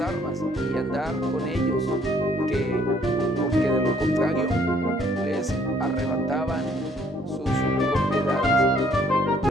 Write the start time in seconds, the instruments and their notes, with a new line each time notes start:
0.06 tuba G1, euphonium F4, woodwind section C5, concert bass drum, snare
0.23 french horn section G3 C4 D#4, cornet C5
0.39 trombone section D#3 G3, french horn section G3 C4 D#4, euphonium D#4, cornet C5
0.56 tuba C2, euphonium G4, woodwind section A#4, concert bass drum, snare
0.72 french horn section G#3 C4 F4, cornet C5
0.89 trombone section F3 G#3, french horn section G#3 C4 F4, euphonium F4, cornet C5
1.04 tuba C2, euphonium C4, woodwind section G#4, concert bass drum, snare
1.22 french horn section G#3 C4 F4, cornet C5, snare
1.38 trombone section F3 G#3, french horn section G#3 C4 F4, euphonium D4, cornet C5, snare
1.52 tuba C2, euphonium C4, woodwind section G4, concert bass drum, snare
1.71 french horn section G3 D#4 G4, euphonium G4, cornet C5
1.86 trombone section D#3 G3, french horn section G3 D#4 G4, euphonium F4, cornet C5, snare
2.03 tuba G1, euphonium G4, woodwind section D#5, concert bass drum, snare
2.20 french horn section G3 D#4 G4, cornet C5
2.36 trombone section D#3 G3, french horn section G3 D#4 G4, euphonium D#4, cornet C5
2.51 tuba B1, euphonium G4, woodwind section B4, concert bass drum, snare
2.70 french horn section G3 F4 G4, cornet D5
2.85 trombone section F3 G3, french horn section G3 F4 G4, euphonium D4, cornet D5
3.02 tuba B1, euphonium F4, woodwind section D5, concert bass drum, snare
3.19 french horn section G3 F4 G4, cornet D5, snare
3.35 trombone section F3 G3, french horn section G3 F4 G4, euphonium D4, cornet D5, snare
3.52 tuba C2, euphonium D#4, woodwind section D#5, concert bass drum, snare, crash
3.67 french horn section G3 D#4 G4, euphonium C4, cornet C5
3.84 trombone section D#3 G3, french horn section G3 D#4 G4, euphonium F4, cornet C5, snare
4.01 tuba G1, euphonium D#4, concert bass drum, snare
4.17 french horn section G3 D#4 G4, cornet C5
4.33 trombone section D#3 G3, french horn section G3 D#4 G4, euphonium C4, cornet C5
4.49 tuba F2, euphonium A#3, woodwind section F5, concert bass drum, snare
4.66 euphonium G#3, french horn section G#3 F4, cornet C5
4.82 trombone section F3 G#3, french horn section G#3 F4, euphonium A#3, cornet C5
4.99 tuba G2, euphonium B3, woodwind section D5, concert bass drum, snare
5.15 french horn section G3 D4 F4, euphonium G3, cornet G4, snare
5.31 trombone section F3 G3, french horn section G3 D4 F4, euphonium B3, cornet G4, snare
5.48 tuba C2, euphonium C4, woodwind section D#5, concert bass drum, snare
5.65 french horn section G3 C4 D#4, cornet G4
5.80 trombone section D#3 G3, french horn section G3 C4 D#4, cornet G4, snare
5.97 tuba G1, trombone section C3, concert bass drum, snare
6.13 french horn section G3 C4 D#4, trombone section G3, cornet G4
6.30 trombone section D#3, french horn section G3 C4 D#4, cornet G4
6.47 tuba C2, trombone section F3, concert bass drum, snare
6.63 french horn section G3 C4 D#4, cornet G4
6.80 trombone section D#3, french horn section G3 C4 D#4, cornet G4
6.95 tuba G1, trombone section G3, concert bass drum, snare
7.13 french horn section G3 C4 D#4, cornet G4
7.21 trombone section F3
7.28 trombone section D#3, french horn section G3 C4 D#4, cornet G4
7.45 tuba C2, trombone section D#3 G3, cornet G4, woodwind section G4, piccolo G5, concert bass drum, snare, crash
7.62 french horn section C4 D#4 G4
7.77 french horn section C4 D#4 G4, woodwind section D5, cornet D5, piccolo D6, snare
7.94 tuba G1, woodwind section C5, cornet C5, piccolo C6, concert bass drum, snare
8.10 french horn section C4 D#4 G4, woodwind section D#5, cornet D#5, piccolo D#6, snare
8.26 french horn section C4 D#4 G4, cornet D#5, woodwind section D#5, piccolo D#6, snare
8.35 cornet C5, woodwind section C5, piccolo C6
8.43 tuba C2, cornet F5, woodwind section F5, piccolo F6, concert bass drum, snare
8.59 french horn section C4 D#4 G4
8.76 french horn section C4 D#4 G4, cornet D#5, woodwind section D#5, piccolo D#6, snare
8.92 tuba G1, cornet D5, woodwind section D5, piccolo D6, concert bass drum, snare
9.09 french horn section C4 D#4 G4, woodwind section C5, cornet C5, piccolo C6
9.26 french horn section C4 D#4 G4, woodwind section A#4, cornet A#4, piccolo A#5
9.42 tuba F2, trombone section F3 C4, woodwind section G#4, cornet G#4, piccolo G#5, concert bass drum, snare